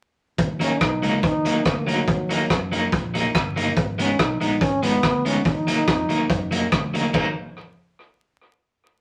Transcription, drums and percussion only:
0.38 kick loud
0.38 closed hi-hat medium
0.61 closed hi-hat medium
0.81 kick loud
0.81 cross-stick loud
0.81 closed hi-hat medium
1.03 closed hi-hat medium
1.23 kick loud
1.23 closed hi-hat medium
1.45 closed hi-hat loud
1.65 kick loud
1.65 cross-stick loud
1.65 closed hi-hat medium
1.88 closed hi-hat medium
2.08 kick loud
2.08 closed hi-hat medium
2.31 closed hi-hat loud
2.50 kick loud
2.50 cross-stick medium
2.50 closed hi-hat medium
2.73 closed hi-hat medium
2.92 kick loud
2.92 closed hi-hat medium
3.15 closed hi-hat medium
3.35 kick loud
3.35 cross-stick loud
3.35 closed hi-hat medium
3.57 closed hi-hat medium
3.76 kick loud
3.76 closed hi-hat medium
3.99 closed hi-hat medium
4.19 kick loud
4.19 cross-stick loud
4.19 closed hi-hat medium
4.41 closed hi-hat medium
4.61 kick loud
4.61 closed hi-hat medium
4.83 closed hi-hat loud
5.03 kick loud
5.03 cross-stick loud
5.03 closed hi-hat medium
5.26 closed hi-hat medium
5.45 kick loud
5.45 closed hi-hat medium
5.68 closed hi-hat loud
5.88 kick loud
5.88 cross-stick loud
5.88 closed hi-hat medium
6.10 closed hi-hat medium
6.30 kick loud
6.30 closed hi-hat medium
6.52 closed hi-hat loud
6.72 kick loud
6.72 cross-stick medium
6.72 closed hi-hat medium
6.95 closed hi-hat medium
7.14 kick medium
7.14 crash medium

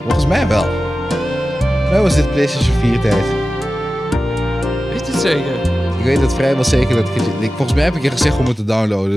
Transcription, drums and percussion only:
0.11 kick loud
0.11 closed hi-hat medium
0.60 closed hi-hat medium
1.11 snare loud
1.11 closed hi-hat medium
1.61 closed hi-hat medium
1.86 snare soft
2.10 kick medium
2.10 closed hi-hat medium
2.61 kick medium
2.61 closed hi-hat medium
3.11 snare loud
3.11 closed hi-hat medium
3.62 closed hi-hat medium
4.12 kick loud
4.12 closed hi-hat medium
4.37 closed hi-hat soft
4.63 closed hi-hat medium
5.14 snare loud
5.14 closed hi-hat medium
5.65 closed hi-hat medium
5.91 snare soft
6.16 kick medium
6.16 closed hi-hat medium
6.67 kick medium
6.67 closed hi-hat medium
6.93 closed hi-hat soft
7.19 snare loud
7.19 closed hi-hat medium
7.70 kick medium
7.70 closed hi-hat medium
8.21 kick loud
8.21 closed hi-hat medium

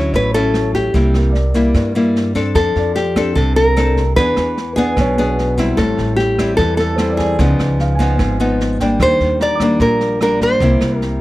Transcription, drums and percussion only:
0.14 kick medium
0.14 snare soft
0.34 snare soft
0.54 cross-stick medium
0.54 snare soft
0.74 kick soft
0.74 snare soft
0.94 kick medium
0.94 snare soft
1.14 cross-stick medium
1.14 snare soft
1.35 snare soft
1.54 kick soft
1.54 snare soft
1.75 kick medium
1.75 cross-stick medium
1.75 snare soft
1.95 snare soft
2.16 snare soft
2.35 kick soft
2.35 snare soft
2.55 kick medium
2.55 cross-stick medium
2.55 snare soft
2.76 snare soft
2.96 snare soft
3.16 kick soft
3.16 cross-stick medium
3.16 snare soft
3.36 kick medium
3.36 snare soft
3.56 snare soft
3.77 cross-stick medium
3.77 snare soft
3.96 kick soft
3.96 snare soft
4.17 kick medium
4.17 snare soft
4.36 cross-stick medium
4.36 snare soft
4.57 snare soft
4.77 kick soft
4.77 snare soft
4.97 kick medium
4.97 cross-stick medium
4.97 snare soft
5.17 snare soft
5.38 snare soft
5.58 kick soft
5.58 snare soft
5.78 kick medium
5.78 cross-stick medium
5.78 snare soft
5.98 snare soft
6.19 snare soft
6.38 kick soft
6.38 cross-stick medium
6.38 snare soft
6.58 kick medium
6.58 snare soft
6.78 snare soft
6.98 cross-stick medium
6.98 snare soft
7.19 kick soft
7.19 snare soft
7.39 kick medium
7.39 snare soft
7.59 cross-stick medium
7.59 snare soft
7.79 snare soft
7.99 kick soft
7.99 snare soft
8.19 kick medium
8.19 cross-stick medium
8.19 snare soft
8.39 snare soft
8.60 snare soft
8.80 kick soft
8.80 snare soft
9.00 kick medium
9.00 cross-stick medium
9.00 snare soft
9.20 snare soft
9.40 snare soft
9.60 kick soft
9.60 cross-stick medium
9.60 snare soft
9.80 kick medium
9.80 snare soft
10.00 snare soft
10.21 cross-stick medium
10.21 snare soft
10.41 kick soft
10.41 snare soft
10.60 kick medium
10.60 snare soft
10.81 cross-stick medium
10.81 snare soft
11.01 snare soft

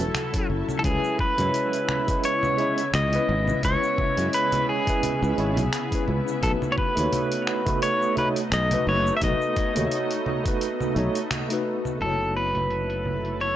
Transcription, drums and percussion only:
0.00 cabasa medium
0.15 finger snap medium
0.15 closed hi-hat medium
0.15 low conga medium
0.15 cabasa medium
0.34 kick loud
0.34 closed hi-hat soft
0.34 cabasa soft
0.69 low conga medium
0.69 cabasa medium
0.84 kick loud
0.84 closed hi-hat medium
0.84 low conga medium
0.84 cabasa soft
1.04 cabasa soft
1.19 kick loud
1.38 closed hi-hat soft
1.38 low conga medium
1.38 cabasa medium
1.54 closed hi-hat soft
1.54 cabasa medium
1.73 closed hi-hat soft
1.73 cabasa soft
1.89 finger snap medium
1.89 low conga medium
2.08 kick loud
2.08 closed hi-hat soft
2.08 cabasa medium
2.24 closed hi-hat medium
2.24 cabasa medium
2.43 low conga medium
2.43 cabasa soft
2.59 closed hi-hat soft
2.78 closed hi-hat soft
2.78 cabasa medium
2.94 finger snap medium
2.94 closed hi-hat medium
2.94 low conga medium
2.94 cabasa medium
3.13 closed hi-hat soft
3.13 cabasa soft
3.48 low conga medium
3.48 cabasa medium
3.63 kick loud
3.63 closed hi-hat soft
3.63 cabasa medium
3.83 cabasa soft
3.98 kick loud
3.98 low conga medium
4.17 closed hi-hat soft
4.17 cabasa medium
4.33 closed hi-hat medium
4.33 cabasa medium
4.52 closed hi-hat soft
4.52 low conga medium
4.52 cabasa soft
4.87 kick loud
4.87 closed hi-hat soft
4.87 cabasa medium
5.03 closed hi-hat medium
5.03 low conga medium
5.03 cabasa medium
5.23 cabasa soft
5.38 closed hi-hat soft
5.57 closed hi-hat soft
5.57 low conga medium
5.57 cabasa medium
5.73 finger snap medium
5.73 closed hi-hat medium
5.73 cabasa medium
5.92 kick loud
5.92 closed hi-hat soft
5.92 cabasa soft
6.08 low conga medium
6.28 cabasa medium
6.43 kick loud
6.43 closed hi-hat medium
6.43 cabasa medium
6.62 low conga medium
6.62 cabasa soft
6.78 kick medium
6.97 closed hi-hat soft
6.97 cabasa medium
7.13 closed hi-hat medium
7.13 low conga medium
7.13 cabasa medium
7.32 closed hi-hat soft
7.32 cabasa soft
7.47 finger snap medium
7.66 kick loud
7.66 closed hi-hat soft
7.66 low conga medium
7.66 cabasa medium
7.82 closed hi-hat medium
7.82 cabasa soft
8.02 cabasa soft
8.17 closed hi-hat soft
8.17 low conga medium
8.36 closed hi-hat soft
8.36 cabasa medium
8.52 finger snap medium
8.52 closed hi-hat medium
8.52 cabasa medium
8.71 closed hi-hat medium
8.71 low conga medium
8.71 cabasa soft
9.07 cabasa medium
9.21 kick loud
9.21 closed hi-hat medium
9.21 low conga medium
9.21 cabasa medium
9.42 cabasa soft
9.56 kick loud
9.56 closed hi-hat soft
9.76 closed hi-hat soft
9.76 low conga medium
9.76 cabasa medium
9.91 closed hi-hat medium
9.91 cabasa medium
10.11 closed hi-hat soft
10.11 cabasa soft
10.26 low conga medium
10.46 kick loud
10.46 closed hi-hat soft
10.46 cabasa medium
10.61 closed hi-hat medium
10.61 cabasa medium
10.81 low conga medium
10.81 cabasa soft
10.96 closed hi-hat soft
11.15 closed hi-hat soft
11.15 cabasa medium
11.31 finger snap medium
11.31 closed hi-hat medium
11.31 low conga medium
11.31 cabasa medium
11.50 closed hi-hat soft
11.50 cabasa soft
11.85 low conga medium
11.85 cabasa medium
12.01 closed hi-hat soft
12.01 low conga medium
12.55 closed hi-hat soft
12.55 low conga medium
12.70 closed hi-hat soft
12.90 closed hi-hat soft
13.05 low conga medium
13.25 closed hi-hat soft
13.41 closed hi-hat soft

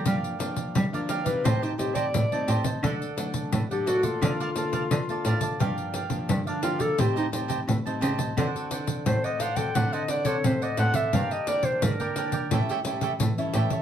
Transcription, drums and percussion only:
0.06 pandeiro medium
0.24 pandeiro soft
0.40 pandeiro medium
0.56 pandeiro medium
0.75 pandeiro medium
0.94 pandeiro soft
1.09 pandeiro medium
1.26 pandeiro medium
1.45 pandeiro medium
1.63 pandeiro soft
1.79 pandeiro medium
1.95 pandeiro medium
2.14 pandeiro medium
2.32 pandeiro soft
2.48 pandeiro medium
2.64 pandeiro medium
2.84 pandeiro medium
3.02 pandeiro soft
3.18 pandeiro medium
3.34 pandeiro medium
3.52 pandeiro medium
3.71 pandeiro soft
3.87 pandeiro medium
4.03 pandeiro medium
4.22 pandeiro medium
4.40 pandeiro soft
4.56 pandeiro medium
4.73 pandeiro medium
4.91 pandeiro medium
5.09 pandeiro soft
5.25 pandeiro medium
5.41 pandeiro medium
5.60 pandeiro medium
5.78 pandeiro soft
5.94 pandeiro medium
6.10 pandeiro medium
6.29 pandeiro medium
6.47 pandeiro soft
6.63 pandeiro medium
6.80 pandeiro medium
6.98 pandeiro medium
7.17 pandeiro soft
7.33 pandeiro medium
7.50 pandeiro medium
7.69 pandeiro medium
7.87 pandeiro soft
8.02 pandeiro medium
8.19 pandeiro medium
8.38 pandeiro medium
8.56 pandeiro soft
8.71 pandeiro medium
8.87 pandeiro medium
9.06 pandeiro medium
9.24 pandeiro soft
9.40 pandeiro medium
9.56 pandeiro medium
9.75 pandeiro medium
9.93 pandeiro soft
10.08 pandeiro medium
10.25 pandeiro medium
10.44 pandeiro medium
10.62 pandeiro soft
10.77 pandeiro medium
10.94 pandeiro medium
11.13 pandeiro medium
11.31 pandeiro soft
11.47 pandeiro medium
11.63 pandeiro medium
11.82 pandeiro medium
12.00 pandeiro soft
12.16 pandeiro medium
12.32 pandeiro medium
12.51 pandeiro medium
12.69 pandeiro soft
12.85 pandeiro medium
13.01 pandeiro medium
13.20 pandeiro medium
13.38 pandeiro soft
13.54 pandeiro medium
13.70 pandeiro medium

